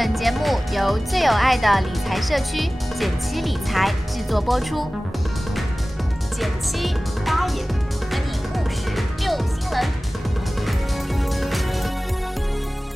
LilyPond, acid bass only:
\new Staff \with { instrumentName = "Acid bass" } { \clef bass \time 4/4 \key gis \minor \tempo 4 = 141 gis,16 gis16 gis,16 gis,16 gis,16 r16 gis,16 r16 gis,,16 gis16 gis,16 r16 gis,16 b,16 gis,16 gis,16 | gis,16 gis16 gis,16 gis,16 gis,16 r16 gis,16 r16 gis,,16 gis16 gis,16 r16 gis,16 b,16 gis,16 gis,16 | gis,16 gis16 gis,16 gis,16 gis,16 r16 gis,16 r16 gis,,16 gis16 gis,,16 dis16 gis,16 dis16 gis16 fis,16 | gis,16 gis16 gis,16 gis,16 gis,16 r16 gis,16 r16 gis,,16 gis16 gis,16 r16 gis,16 b,16 gis,16 gis,16 |
gis,16 gis16 gis,16 gis,16 gis,16 r16 gis,16 r16 gis,,16 gis16 gis,16 r16 gis,16 b,16 gis,16 gis,16 | gis,16 gis16 gis,16 gis,16 gis,16 r16 gis,16 r16 gis,,16 gis16 gis,16 r16 gis,16 b,16 gis,16 gis,16 | gis,16 gis16 gis,16 gis,16 gis,16 r16 gis,16 r16 gis,,16 gis16 gis,16 r16 gis,16 b,16 gis,16 gis,16 | }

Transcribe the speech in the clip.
本节目由最有爱的理财社区简七理财制作播出。减七八爷和你务实六新闻。